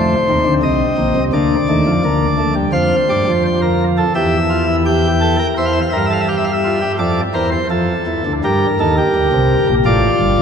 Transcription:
0.00 0.15 F2 medium
0.00 0.15 F3 medium
0.00 0.15 A3 medium
0.00 0.54 C5 medium
0.29 0.43 D#2 medium
0.29 0.43 D#3 medium
0.29 1.20 C4 medium
0.46 0.60 D2 medium
0.46 0.60 D3 medium
0.63 0.85 C2 medium
0.63 0.84 C3 medium
0.63 1.24 D#5 medium
0.98 1.13 A#1 medium
0.98 1.13 A#2 medium
1.16 1.31 C2 medium
1.16 1.31 C3 medium
1.33 1.55 D2 medium
1.33 1.55 D3 medium
1.33 1.55 A#3 medium
1.33 2.54 D5 medium
1.69 1.84 D#2 medium
1.69 1.84 D#3 medium
1.69 1.91 A3 medium
1.87 2.02 F2 medium
1.87 2.02 F3 medium
2.04 2.64 D2 medium
2.04 2.65 D3 medium
2.04 2.26 A#3 medium
2.38 2.53 A3 medium
2.55 2.71 G3 medium
2.72 2.95 F2 medium
2.72 2.95 F3 medium
2.72 3.43 C5 medium
2.72 2.95 F5 medium
3.09 3.25 G2 medium
3.09 3.24 G3 medium
3.09 3.31 D5 medium
3.27 4.03 F2 medium
3.27 4.03 F3 medium
3.45 3.60 C5 medium
3.62 3.84 A#4 medium
3.98 4.13 A4 medium
4.15 5.37 E2 medium
4.15 5.37 E3 medium
4.15 4.37 G4 medium
4.15 4.76 E5 medium
4.50 4.65 F4 medium
4.67 4.83 E4 medium
4.86 5.07 G4 medium
4.86 5.47 G5 medium
5.21 5.36 A4 medium
5.39 5.54 A#4 medium
5.57 5.79 E2 medium
5.57 5.79 E3 medium
5.57 5.79 C5 medium
5.57 5.65 E5 medium
5.66 5.73 F5 medium
5.73 5.80 E5 medium
5.81 5.89 F5 medium
5.90 6.84 G2 medium
5.90 6.84 G3 medium
5.90 6.07 A#4 medium
5.90 5.97 E5 medium
5.98 6.05 F5 medium
6.06 6.13 E5 medium
6.10 6.25 A4 medium
6.10 6.20 F5 medium
6.21 6.28 E5 medium
6.28 6.50 G4 medium
6.28 6.36 F5 medium
6.37 6.44 E5 medium
6.44 6.52 F5 medium
6.53 6.92 E5 medium
6.64 6.79 F4 medium
6.81 6.96 G4 medium
6.99 7.21 F2 medium
6.99 7.20 F3 medium
6.99 7.21 A4 medium
6.99 7.21 D5 medium
7.34 7.56 E2 medium
7.34 7.56 E3 medium
7.34 7.49 A#4 medium
7.34 7.50 C5 medium
7.52 7.67 C5 medium
7.70 7.92 F2 medium
7.70 7.92 F3 medium
7.70 8.32 A4 medium
8.07 8.22 E2 medium
8.07 8.22 E3 medium
8.26 8.41 D2 medium
8.26 8.41 D3 medium
8.44 8.66 G2 medium
8.44 8.66 G3 medium
8.44 8.66 G4 medium
8.44 9.67 A#4 medium
8.80 9.02 D#2 medium
8.80 9.02 D#3 medium
8.80 8.95 A4 medium
8.98 9.74 G4 medium
9.15 9.30 D2 medium
9.15 9.30 D3 medium
9.33 9.55 C2 medium
9.33 9.55 C3 medium
9.69 9.84 A#1 medium
9.69 9.84 A#2 medium
9.85 10.08 A1 medium
9.85 10.08 A2 medium
9.85 10.42 F4 medium
9.85 10.42 D5 medium
10.20 10.36 G1 medium
10.20 10.36 G2 medium
10.38 10.42 F1 medium
10.38 10.42 F2 medium

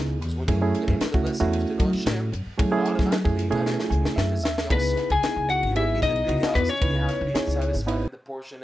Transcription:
0.00 0.21 C#2 medium
0.00 0.18 B3 medium
0.00 0.18 D#4 medium
0.00 0.18 E4 medium
0.00 0.18 G#4 medium
0.21 0.44 E2 medium
0.21 hi-hat pedal medium
0.21 ride medium
0.48 0.71 F#2 loud
0.48 0.59 A3 medium
0.48 0.59 C#4 medium
0.48 0.59 E4 medium
0.48 0.59 G#4 medium
0.48 kick loud
0.48 ride medium
0.62 1.06 A3 medium
0.62 1.06 C#4 medium
0.62 1.06 E4 medium
0.62 1.06 G#4 medium
0.75 hi-hat pedal medium
0.75 ride medium
0.88 0.99 F#2 medium
0.88 kick medium
1.00 muted upright bass stroke soft
1.00 snare medium
1.00 ride medium
1.14 1.25 C#2 medium
1.14 1.36 A3 medium
1.14 1.36 C#4 medium
1.14 1.36 E4 medium
1.14 1.36 F#4 medium
1.14 kick medium
1.26 hi-hat pedal medium
1.26 ride medium
1.40 1.64 E2 medium
1.40 2.29 A3 medium
1.40 2.29 C#4 medium
1.40 2.29 E4 medium
1.40 2.29 F#4 loud
1.40 ride medium
1.53 ride medium
1.80 1.91 F#3 medium
1.80 kick medium
1.80 hi-hat pedal medium
1.80 ride medium
1.93 muted upright bass stroke soft
1.93 ride medium
2.06 2.29 A2 medium
2.06 snare loud
2.06 ride medium
2.32 2.44 F#2 medium
2.32 hi-hat pedal medium
2.32 ride medium
2.46 muted upright bass stroke soft
2.58 2.94 F#3 loud
2.58 2.70 A3 medium
2.58 2.70 C#4 medium
2.58 2.70 E4 medium
2.58 2.70 G#4 medium
2.58 kick loud
2.58 ride medium
2.72 3.16 A3 medium
2.72 3.16 C#4 medium
2.72 3.16 E4 medium
2.72 3.16 G#4 loud
2.86 hi-hat pedal medium
2.86 ride medium
2.99 3.22 F#3 medium
2.99 kick medium
2.99 snare soft
3.12 snare medium
3.12 ride medium
3.24 3.48 F#2 medium
3.24 3.47 A3 medium
3.24 3.47 C#4 medium
3.24 3.47 E4 medium
3.24 3.47 G#4 medium
3.24 kick medium
3.39 hi-hat pedal medium
3.39 ride medium
3.50 3.74 B2 medium
3.50 4.40 A3 medium
3.50 4.40 C#4 medium
3.50 4.40 E4 medium
3.50 4.40 G#4 medium
3.50 ride medium
3.66 snare medium
3.80 snare medium
3.90 4.02 C#2 medium
3.90 4.15 G#5 medium
3.90 hi-hat pedal medium
4.04 muted upright bass stroke soft
4.04 snare medium
4.16 4.43 F#2 medium
4.16 4.41 E5 medium
4.16 snare medium
4.43 4.67 D#2 medium
4.43 4.68 E5 medium
4.43 snare loud
4.43 hi-hat pedal medium
4.58 snare medium
4.70 4.94 C#2 medium
4.70 5.14 B3 medium
4.70 5.09 B3 medium
4.70 5.14 D#4 medium
4.70 5.15 E4 medium
4.70 5.15 G#4 medium
4.70 5.12 B4 medium
4.70 kick loud
4.70 ride medium
4.97 snare soft
4.97 hi-hat pedal medium
4.97 ride medium
5.10 5.21 C#2 medium
5.10 5.48 G#4 medium
5.10 5.51 G#5 medium
5.10 ride medium
5.23 5.68 B3 medium
5.23 5.68 D#4 medium
5.23 5.68 E4 medium
5.23 5.68 G#4 medium
5.23 muted upright bass stroke soft
5.23 snare medium
5.23 ride medium
5.36 5.59 C#2 medium
5.49 5.75 F#4 medium
5.49 5.76 F#5 medium
5.49 hi-hat pedal medium
5.49 ride soft
5.63 5.97 G#1 medium
5.63 ride medium
5.75 6.20 B3 medium
5.75 6.20 D#4 medium
5.75 6.20 E4 medium
5.75 6.01 E4 medium
5.75 6.21 G#4 medium
5.75 6.02 E5 medium
5.75 ride medium
6.02 6.25 B1 medium
6.02 6.52 D#4 medium
6.02 6.57 D#5 medium
6.02 kick medium
6.02 snare soft
6.02 hi-hat pedal medium
6.02 ride medium
6.16 ride soft
6.28 6.40 C#2 medium
6.28 6.73 B3 medium
6.28 6.73 D#4 medium
6.28 6.73 E4 medium
6.28 6.73 F#4 medium
6.28 ride medium
6.42 muted upright bass stroke soft
6.42 snare loud
6.55 6.67 E2 medium
6.55 6.70 B3 medium
6.55 6.69 B4 medium
6.55 kick medium
6.55 hi-hat pedal medium
6.55 ride medium
6.69 7.75 C#4 medium
6.69 7.75 C#5 medium
6.81 7.05 C#2 medium
6.81 7.26 B3 medium
6.81 7.26 D#4 medium
6.81 7.26 E4 medium
6.81 7.26 B4 medium
6.81 kick loud
6.81 ride medium
7.09 snare soft
7.09 hi-hat pedal medium
7.09 ride medium
7.21 7.33 C#2 medium
7.34 7.79 B3 medium
7.34 7.79 D#4 medium
7.34 7.79 E4 medium
7.34 7.79 G#4 medium
7.34 muted upright bass stroke soft
7.34 snare medium
7.34 ride medium
7.47 7.71 C#2 medium
7.61 hi-hat pedal medium
7.61 ride medium
7.74 8.08 G#1 medium
7.87 8.08 B3 medium
7.87 8.08 D#4 medium
7.87 8.08 E4 medium
7.87 8.08 B4 medium
7.87 ride medium

